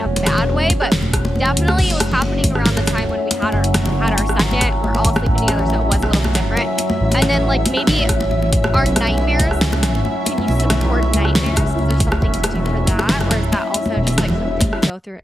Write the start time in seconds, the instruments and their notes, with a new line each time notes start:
Already playing: synth drone F#3 C#4
0.05 detuned saw bass E1
0.16 closed hi-hat, muted conga
0.26 cross-stick, snare, closed hi-hat, high conga
0.38 muted conga, low conga
0.70 kick, closed hi-hat, muted conga, high conga
0.82 cross-stick
0.92 detuned saw bass E1, snare, muted conga
1.02 high conga
1.13 kick, cross-stick, closed hi-hat
1.25 muted conga
1.35 high conga
1.46 muted conga
1.57 detuned saw bass D2, closed hi-hat
1.68 cross-stick, high conga
1.79 detuned saw bass F#1, synth drone F#3 C#4, synth texture E4 E5, kick, crash
1.90 closed hi-hat, muted conga
2.00 cross-stick, closed hi-hat, high conga
2.12 low conga
2.22 muted conga
2.44 detuned saw bass G#1, kick, closed hi-hat, muted conga, high conga
2.55 cross-stick
2.66 snare
2.77 cross-stick, muted conga, high conga
2.87 cross-stick, snare, closed hi-hat
2.98 muted conga
3.09 high conga
3.31 closed hi-hat, muted conga
3.42 high conga
3.52 detuned saw bass F#1, muted conga
3.64 closed hi-hat
3.74 cross-stick, snare, closed hi-hat, high conga
3.86 muted conga, low conga
4.08 muted conga
4.18 detuned saw bass G#1, closed hi-hat, high conga
4.29 cross-stick
4.39 snare, muted conga
4.51 high conga
4.61 kick, cross-stick, closed hi-hat, muted conga
4.84 high conga
4.95 muted conga
5.05 kick, closed hi-hat
5.16 cross-stick, muted conga, high conga
5.26 detuned saw bass A1, kick
5.38 closed hi-hat
5.48 cross-stick, closed hi-hat, muted conga, high conga
5.59 low conga
5.70 muted conga
5.91 detuned saw bass B1, kick, closed hi-hat, high conga
6.02 cross-stick, muted conga
6.13 snare
6.24 cross-stick, muted conga, high conga
6.35 cross-stick, snare, closed hi-hat
6.57 muted conga, high conga
6.78 closed hi-hat, muted conga
6.90 high conga
7.00 detuned saw bass A1
7.12 closed hi-hat, muted conga
7.22 cross-stick, snare, closed hi-hat, high conga
7.33 muted conga, low conga
7.66 closed hi-hat, muted conga, high conga
7.77 cross-stick
7.87 detuned saw bass A1, snare, muted conga
7.98 high conga
8.09 kick, cross-stick, closed hi-hat
8.20 muted conga
8.31 high conga
8.42 muted conga
8.53 kick, closed hi-hat
8.64 cross-stick, high conga
8.74 detuned saw bass B1, kick
8.86 closed hi-hat, muted conga
8.96 cross-stick, closed hi-hat, high conga
9.07 low conga
9.18 muted conga
9.39 detuned saw bass C#2, kick, closed hi-hat, muted conga, high conga
9.51 cross-stick
9.61 snare
9.72 cross-stick, muted conga, high conga
9.83 cross-stick, snare, closed hi-hat
9.95 muted conga
10.05 high conga
10.26 closed hi-hat, muted conga
10.38 high conga
10.48 detuned saw bass B1, muted conga
10.60 closed hi-hat
10.70 cross-stick, snare, closed hi-hat, high conga
10.81 muted conga, low conga
11.03 muted conga
11.13 detuned saw bass C#2, closed hi-hat, high conga
11.25 cross-stick
11.35 snare, muted conga
11.46 high conga
11.56 kick, cross-stick, closed hi-hat, muted conga
11.79 high conga
11.90 muted conga
12.00 kick, closed hi-hat
12.12 cross-stick, muted conga, high conga
12.22 detuned saw bass E1, kick
12.34 closed hi-hat
12.43 cross-stick, closed hi-hat, muted conga, high conga
12.56 low conga
12.66 muted conga
12.87 detuned saw bass F#1, kick, closed hi-hat, high conga
12.99 cross-stick, muted conga
13.09 snare
13.21 cross-stick, muted conga, high conga
13.31 cross-stick, snare, closed hi-hat
13.52 muted conga, high conga
13.74 closed hi-hat, muted conga
13.86 high conga
13.96 detuned saw bass E1
14.07 closed hi-hat, muted conga
14.18 cross-stick, snare, closed hi-hat, high conga
14.28 muted conga, low conga
14.61 kick, closed hi-hat, muted conga, high conga
14.73 cross-stick
14.82 snare, muted conga